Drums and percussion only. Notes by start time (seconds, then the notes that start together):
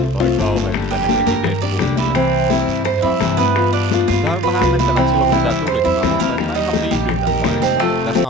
0.03 high conga, long guiro
0.20 low bongo, high conga
0.38 high conga, short guiro
0.55 low bongo, high conga, short guiro
0.74 high bongo, high conga, long guiro
0.91 high conga
1.09 high bongo, high conga, short guiro
1.27 high conga, short guiro
1.44 high bongo, high conga, low conga, long guiro
1.62 high conga
1.79 high bongo, low bongo, high conga, short guiro
1.97 high conga, short guiro
2.15 high bongo, high conga, long guiro
2.32 high conga
2.50 high bongo, high conga, short guiro
2.68 high bongo, short guiro
2.85 high bongo, high conga, long guiro
3.03 high bongo, high conga
3.21 high bongo, low bongo, high conga, short guiro
3.38 high bongo, high conga, short guiro
3.56 high bongo, long guiro
3.73 high conga
3.91 high bongo, high conga, short guiro
4.08 high conga, short guiro
4.26 high bongo, high conga, low conga, long guiro
4.44 high conga
4.61 high bongo, low bongo, high conga, short guiro
4.79 high conga, short guiro
4.96 high bongo, high conga, long guiro
5.15 high conga
5.32 high bongo, high conga, short guiro
5.49 high bongo, high conga, short guiro
5.67 high bongo, high conga, long guiro
5.85 high bongo, high conga
6.03 high bongo, low bongo, high conga, short guiro
6.20 high bongo, high conga, short guiro
6.38 high bongo, high conga, long guiro
6.56 high conga
6.73 high bongo, high conga, short guiro
6.91 high conga, short guiro
7.09 high bongo, high conga, low conga, long guiro
7.27 high conga, low conga
7.44 high bongo, low bongo, high conga, short guiro
7.62 high conga, short guiro
7.80 high bongo, high conga, long guiro
7.98 high conga
8.15 high bongo, high conga, short guiro